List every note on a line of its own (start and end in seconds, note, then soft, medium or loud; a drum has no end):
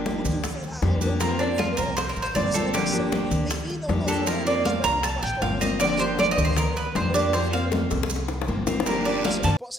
0.00 0.19 G1 medium
0.04 0.43 F3 soft
0.04 0.43 A#3 medium
0.04 0.44 D4 medium
0.04 0.44 G4 medium
0.04 high bongo medium
0.04 high conga medium
0.04 maracas soft
0.25 0.78 D2 medium
0.25 high bongo soft
0.25 high conga soft
0.25 low conga medium
0.25 maracas medium
0.44 muted steel-string acoustic guitar stroke medium
0.44 high bongo medium
0.44 high conga soft
0.44 maracas medium
0.63 high bongo soft
0.63 high conga soft
0.63 maracas soft
0.82 1.72 F2 medium
0.82 1.00 F3 soft
0.82 1.01 A#3 soft
0.82 1.01 D4 medium
0.82 1.00 G4 medium
0.82 high bongo soft
0.82 low bongo medium
0.82 high conga medium
0.82 maracas soft
1.01 1.18 F3 medium
1.01 1.19 A#3 medium
1.01 1.20 D4 medium
1.01 1.20 G4 medium
1.01 high bongo soft
1.01 high conga soft
1.01 maracas medium
1.19 1.38 F3 medium
1.19 1.39 A#3 medium
1.19 1.39 C4 medium
1.19 1.38 F4 medium
1.19 1.39 A#4 medium
1.19 high bongo medium
1.19 high conga soft
1.19 maracas medium
1.39 1.58 A#3 medium
1.39 1.59 C4 medium
1.39 1.58 D4 medium
1.39 1.58 F4 medium
1.39 high conga soft
1.39 maracas soft
1.58 1.96 F3 soft
1.58 1.97 A#3 medium
1.58 1.97 C4 medium
1.58 1.77 F4 medium
1.58 1.97 F4 medium
1.58 high bongo medium
1.58 high conga medium
1.58 maracas soft
1.77 2.14 C2 medium
1.77 1.96 A#4 medium
1.77 high bongo soft
1.77 high conga soft
1.77 maracas medium
1.97 2.09 C5 medium
1.97 muted steel-string acoustic guitar stroke medium
1.97 high bongo medium
1.97 high conga soft
1.97 maracas medium
2.09 2.22 A#4 medium
2.16 2.34 A1 medium
2.16 high bongo soft
2.16 high conga soft
2.16 maracas soft
2.22 2.35 C5 medium
2.35 3.26 G1 medium
2.35 2.54 F3 soft
2.35 2.54 A#3 medium
2.35 2.54 C4 medium
2.35 2.53 F4 medium
2.35 2.54 D5 medium
2.35 high bongo soft
2.35 low bongo medium
2.35 high conga medium
2.35 maracas soft
2.54 2.74 A#3 medium
2.54 2.74 C4 medium
2.54 2.73 F4 medium
2.54 2.73 A4 medium
2.54 high conga medium
2.54 maracas medium
2.73 2.92 D3 medium
2.73 2.93 F3 medium
2.73 2.92 A#3 medium
2.73 2.91 D4 medium
2.73 3.27 G4 medium
2.73 2.91 G4 medium
2.73 high bongo medium
2.73 high conga soft
2.73 maracas medium
2.92 3.10 F3 medium
2.92 3.10 A#3 medium
2.92 3.11 D4 medium
2.92 3.11 G4 medium
2.92 high conga soft
2.92 maracas soft
3.11 3.49 F3 soft
3.11 3.49 A#3 medium
3.11 3.49 D4 medium
3.11 3.49 G4 medium
3.11 high bongo medium
3.11 high conga medium
3.11 maracas soft
3.31 3.85 D2 medium
3.31 high bongo soft
3.31 high conga soft
3.31 low conga medium
3.31 maracas medium
3.49 muted steel-string acoustic guitar stroke medium
3.49 high bongo medium
3.49 high conga soft
3.49 maracas medium
3.70 high bongo soft
3.70 high conga soft
3.70 maracas soft
3.88 4.79 F2 medium
3.88 4.07 F3 medium
3.88 4.07 A#3 medium
3.88 4.06 D4 medium
3.88 4.06 G4 medium
3.88 high bongo soft
3.88 low bongo medium
3.88 high conga medium
3.88 maracas soft
4.07 4.25 F3 medium
4.07 4.26 A#3 medium
4.07 4.26 D4 medium
4.07 4.26 G4 medium
4.07 4.27 A4 medium
4.07 high bongo soft
4.07 high conga soft
4.07 maracas medium
4.26 4.45 F3 medium
4.26 4.45 A#3 medium
4.26 4.45 C4 medium
4.26 4.44 F4 medium
4.26 4.46 A#4 medium
4.26 high bongo medium
4.26 high conga soft
4.26 maracas medium
4.45 4.64 A#3 medium
4.45 4.65 C4 medium
4.45 4.64 F4 medium
4.45 4.65 D5 loud
4.45 high conga soft
4.45 maracas soft
4.65 5.02 F3 soft
4.65 5.03 A#3 medium
4.65 5.03 C4 medium
4.65 5.03 F4 medium
4.65 4.83 F5 medium
4.65 high bongo medium
4.65 high conga medium
4.65 maracas soft
4.84 5.20 C2 medium
4.84 5.03 A#5 loud
4.84 high bongo soft
4.84 high conga soft
4.84 maracas medium
5.03 5.22 A5 medium
5.03 muted steel-string acoustic guitar stroke medium
5.03 high bongo medium
5.03 high conga soft
5.03 maracas medium
5.23 5.41 A1 medium
5.23 5.41 G5 medium
5.23 high bongo soft
5.23 high conga soft
5.23 maracas soft
5.41 6.32 G1 medium
5.41 5.60 F3 medium
5.41 5.60 A#3 medium
5.41 5.60 C4 medium
5.41 5.59 F4 medium
5.41 5.61 F5 medium
5.41 high bongo soft
5.41 low bongo medium
5.41 high conga medium
5.41 maracas soft
5.60 5.79 A#3 medium
5.60 5.80 C4 medium
5.60 5.79 F4 medium
5.60 5.80 D#5 medium
5.60 high bongo soft
5.60 high conga medium
5.60 maracas medium
5.79 5.98 D3 medium
5.79 5.98 F3 medium
5.79 5.99 A#3 medium
5.79 5.98 D4 medium
5.79 5.97 G4 medium
5.79 5.99 D5 medium
5.79 high bongo medium
5.79 high conga soft
5.79 maracas medium
5.98 6.17 F3 medium
5.98 6.18 A#3 medium
5.98 6.18 D4 medium
5.98 6.17 G4 medium
5.98 6.18 C5 loud
5.98 high conga soft
5.98 maracas soft
6.18 6.55 F3 medium
6.18 6.56 A#3 medium
6.18 6.56 D4 medium
6.18 6.56 G4 medium
6.18 6.31 D5 medium
6.18 high bongo medium
6.18 high conga medium
6.18 maracas soft
6.31 6.44 D#5 medium
6.38 6.91 D2 medium
6.38 high bongo soft
6.38 high conga soft
6.38 low conga medium
6.38 maracas medium
6.45 6.57 C5 medium
6.56 6.76 A#4 medium
6.56 muted steel-string acoustic guitar stroke medium
6.56 high bongo medium
6.56 high conga soft
6.56 low conga medium
6.56 maracas medium
6.76 6.95 B4 medium
6.76 high bongo soft
6.76 high conga soft
6.76 maracas soft
6.95 7.85 F2 medium
6.95 7.13 F3 soft
6.95 7.14 A#3 medium
6.95 7.14 D4 medium
6.95 7.13 G4 medium
6.95 7.14 C5 medium
6.95 high bongo soft
6.95 low bongo medium
6.95 high conga medium
6.95 maracas soft
7.14 7.32 F3 medium
7.14 7.33 A#3 medium
7.14 7.33 D4 medium
7.14 7.33 G4 medium
7.14 7.33 D5 loud
7.14 high bongo soft
7.14 high conga soft
7.14 maracas medium
7.33 7.52 F3 medium
7.33 7.52 A#3 medium
7.33 7.52 C4 medium
7.33 7.51 F4 medium
7.33 7.52 C5 medium
7.33 high bongo medium
7.33 high conga soft
7.33 maracas medium
7.52 7.71 A#3 medium
7.52 7.71 C4 medium
7.52 7.71 F4 medium
7.52 7.65 F5 loud
7.52 high conga soft
7.52 maracas soft
7.71 8.08 F3 soft
7.71 8.09 A#3 medium
7.71 8.09 C4 medium
7.71 8.09 F4 medium
7.71 high bongo medium
7.71 high conga loud
7.71 maracas soft
7.91 8.45 C2 loud
7.91 high bongo medium
7.91 high conga soft
7.91 maracas medium
8.03 high bongo medium
8.10 muted steel-string acoustic guitar stroke medium
8.10 high conga soft
8.10 maracas medium
8.16 high bongo medium
8.28 low bongo medium
8.28 high conga soft
8.28 maracas soft
8.42 low bongo loud
8.47 9.38 G1 medium
8.47 8.66 F3 medium
8.47 8.67 A#3 medium
8.47 8.67 C4 medium
8.47 8.66 F4 medium
8.47 high conga medium
8.47 maracas soft
8.67 8.87 A#3 medium
8.67 8.86 C4 medium
8.67 8.86 F4 medium
8.67 low bongo medium
8.67 high conga medium
8.67 maracas medium
8.80 low bongo medium
8.86 9.05 D3 medium
8.86 9.06 F3 medium
8.86 9.06 A#3 medium
8.86 9.06 D4 medium
8.86 9.05 G4 medium
8.86 9.05 A#4 medium
8.86 high bongo medium
8.86 high conga soft
8.86 long guiro medium
8.86 maracas medium
9.05 9.24 F3 soft
9.05 9.25 A#3 medium
9.05 9.25 D4 medium
9.05 9.24 G4 medium
9.05 9.24 D5 medium
9.05 high conga soft
9.05 maracas soft
9.24 9.57 F3 soft
9.24 9.57 A#3 soft
9.24 9.57 D4 medium
9.24 9.57 G4 medium
9.24 9.43 F5 medium
9.24 high bongo medium
9.24 high conga loud
9.24 short guiro medium
9.24 maracas soft
9.43 9.57 G2 medium
9.43 9.57 A5 loud
9.43 high bongo soft
9.43 high conga soft
9.43 low conga medium
9.43 short guiro medium
9.43 maracas medium